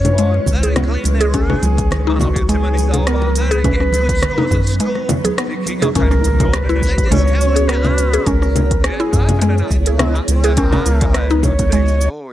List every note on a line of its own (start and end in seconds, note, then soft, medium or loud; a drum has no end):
0.00 0.40 F#2 medium
0.00 1.31 G#3 medium
0.00 1.30 C#4 medium
0.00 5.96 C#4 medium
0.00 1.31 E4 medium
0.00 5.91 B4 medium
0.00 0.76 C#5 loud
0.00 5.97 C#5 medium
0.05 closed hi-hat soft
0.05 low conga medium
0.05 shaker soft
0.18 0.33 G#3 medium
0.18 closed hi-hat medium
0.18 shaker soft
0.34 muted conga soft
0.46 0.97 C#2 medium
0.46 kick medium
0.46 low conga medium
0.46 shaker medium
0.63 0.76 G#4 medium
0.63 closed hi-hat medium
0.63 muted conga medium
0.63 high conga medium
0.63 shaker soft
0.76 0.91 B3 medium
0.76 cross-stick medium
0.76 closed hi-hat soft
0.76 low conga medium
0.76 shaker soft
1.04 1.55 C#2 medium
1.04 closed hi-hat soft
1.04 muted conga medium
1.04 high conga soft
1.04 shaker medium
1.21 1.28 G#4 loud
1.21 closed hi-hat soft
1.21 shaker soft
1.33 5.91 F#3 medium
1.33 5.91 B3 medium
1.33 1.48 C#4 loud
1.33 5.91 D#4 medium
1.33 2.21 G#4 medium
1.33 kick loud
1.33 closed hi-hat medium
1.33 shaker soft
1.50 2.06 C#4 medium
1.50 cross-stick soft
1.50 low conga medium
1.63 4.29 C#2 loud
1.63 closed hi-hat soft
1.63 high conga medium
1.63 shaker medium
1.78 kick loud
1.78 closed hi-hat soft
1.78 shaker soft
1.91 cross-stick medium
1.91 closed hi-hat medium
1.91 low conga medium
1.91 shaker soft
2.07 2.20 D#4 loud
2.19 2.50 F#4 medium
2.19 kick medium
2.19 muted conga medium
2.19 low conga medium
2.19 shaker medium
2.36 kick loud
2.36 closed hi-hat soft
2.36 shaker soft
2.48 2.64 G#3 medium
2.48 3.08 G#4 loud
2.48 closed hi-hat medium
2.48 muted conga medium
2.48 shaker soft
2.77 muted conga medium
2.77 shaker medium
2.94 3.06 G#4 medium
2.94 closed hi-hat medium
2.94 low conga medium
2.94 shaker soft
3.06 3.22 B3 medium
3.06 3.37 A#4 loud
3.06 cross-stick loud
3.06 closed hi-hat soft
3.06 shaker soft
3.22 muted conga medium
3.35 5.38 B4 loud
3.35 closed hi-hat medium
3.35 shaker medium
3.51 3.59 G#4 loud
3.51 closed hi-hat soft
3.51 muted conga soft
3.51 shaker soft
3.64 3.79 C#4 loud
3.64 kick loud
3.64 closed hi-hat medium
3.64 low conga medium
3.64 shaker soft
3.80 4.36 C#4 medium
3.80 cross-stick soft
3.92 closed hi-hat soft
3.92 high conga medium
3.92 shaker medium
4.09 kick loud
4.09 closed hi-hat soft
4.09 shaker soft
4.22 cross-stick loud
4.22 closed hi-hat medium
4.22 low conga medium
4.22 shaker soft
4.38 4.50 D#4 loud
4.38 low conga medium
4.51 4.80 F#2 medium
4.51 kick medium
4.51 muted conga medium
4.51 low conga medium
4.51 shaker medium
4.67 closed hi-hat soft
4.67 shaker soft
4.80 4.95 G#3 medium
4.80 closed hi-hat medium
4.80 shaker soft
4.95 cross-stick soft
4.95 muted conga soft
5.09 closed hi-hat soft
5.09 low conga medium
5.09 shaker medium
5.24 5.37 G#4 medium
5.24 closed hi-hat medium
5.24 muted conga medium
5.24 high conga medium
5.24 shaker soft
5.38 5.53 B3 medium
5.38 cross-stick loud
5.38 closed hi-hat soft
5.38 shaker soft
5.66 closed hi-hat medium
5.66 muted conga medium
5.66 high conga soft
5.66 shaker medium
5.82 5.90 G#4 loud
5.82 closed hi-hat soft
5.82 muted conga soft
5.82 low conga medium
5.82 shaker soft
5.95 7.03 C#2 loud
5.95 12.11 B3 medium
5.95 8.24 C#4 medium
5.95 6.10 C#4 loud
5.95 8.24 F#4 medium
5.95 6.55 A#4 medium
5.95 10.53 C#5 medium
5.95 kick loud
5.95 closed hi-hat medium
5.95 impact medium
5.95 shaker soft
6.11 6.67 C#4 medium
6.11 cross-stick soft
6.11 shaker soft
6.24 closed hi-hat soft
6.24 shaker medium
6.40 kick loud
6.40 closed hi-hat soft
6.40 low conga medium
6.40 shaker soft
6.53 7.11 B4 loud
6.53 cross-stick loud
6.53 closed hi-hat medium
6.53 shaker soft
6.69 6.82 E4 loud
6.69 shaker soft
6.82 kick medium
6.82 shaker medium
6.98 kick loud
6.98 closed hi-hat soft
6.98 shaker soft
7.10 8.18 C#2 loud
7.10 7.26 G#3 medium
7.10 7.69 C#5 loud
7.10 closed hi-hat medium
7.10 low conga medium
7.10 shaker soft
7.28 shaker soft
7.41 shaker medium
7.56 7.68 G#4 medium
7.56 closed hi-hat medium
7.56 shaker soft
7.68 7.84 B3 medium
7.68 8.27 B4 loud
7.68 cross-stick loud
7.68 closed hi-hat soft
7.68 shaker soft
7.85 low conga medium
7.85 shaker soft
7.98 closed hi-hat medium
7.98 shaker medium
8.13 8.21 G#4 loud
8.13 closed hi-hat soft
8.13 shaker soft
8.25 8.91 C#2 medium
8.25 8.40 C#4 loud
8.25 10.55 E4 medium
8.25 10.55 G#4 medium
8.25 8.85 A#4 loud
8.25 kick loud
8.25 closed hi-hat medium
8.25 shaker soft
8.42 8.98 C#4 medium
8.42 cross-stick soft
8.42 shaker soft
8.56 closed hi-hat soft
8.56 low conga medium
8.56 shaker medium
8.71 kick loud
8.71 closed hi-hat soft
8.71 shaker soft
8.83 9.99 G#4 medium
8.83 cross-stick loud
8.83 closed hi-hat medium
8.83 shaker soft
9.00 9.12 E4 loud
9.00 shaker soft
9.13 9.63 F#2 medium
9.13 kick loud
9.13 shaker medium
9.29 closed hi-hat soft
9.29 low conga medium
9.29 shaker soft
9.42 9.57 G#3 medium
9.42 closed hi-hat medium
9.42 shaker soft
9.58 shaker soft
9.71 10.21 C#2 medium
9.71 kick medium
9.71 shaker medium
9.86 9.99 G#4 medium
9.86 closed hi-hat medium
9.86 shaker soft
9.99 10.15 B3 medium
9.99 cross-stick loud
9.99 closed hi-hat soft
9.99 low conga medium
9.99 shaker soft
10.15 shaker soft
10.28 10.78 C#2 medium
10.28 closed hi-hat medium
10.28 shaker medium
10.44 10.51 G#4 loud
10.44 closed hi-hat soft
10.44 shaker soft
10.57 10.71 C#4 loud
10.57 12.11 D#4 medium
10.57 12.11 F#4 medium
10.57 11.16 A#4 medium
10.57 12.11 D#5 medium
10.57 kick loud
10.57 closed hi-hat medium
10.57 shaker soft
10.73 11.29 C#4 medium
10.73 cross-stick soft
10.73 low conga medium
10.73 shaker soft
10.86 12.11 C#2 loud
10.86 closed hi-hat soft
10.86 shaker medium
11.01 kick loud
11.01 closed hi-hat soft
11.01 shaker soft
11.14 11.45 B4 loud
11.14 cross-stick medium
11.14 closed hi-hat medium
11.14 shaker soft
11.30 11.43 D#4 loud
11.30 shaker soft
11.43 12.11 C#5 loud
11.43 kick medium
11.43 low conga medium
11.43 shaker medium
11.59 kick loud
11.59 closed hi-hat soft
11.59 shaker soft
11.72 11.87 G#3 medium
11.72 closed hi-hat medium
11.72 shaker soft
11.88 shaker soft
12.01 shaker medium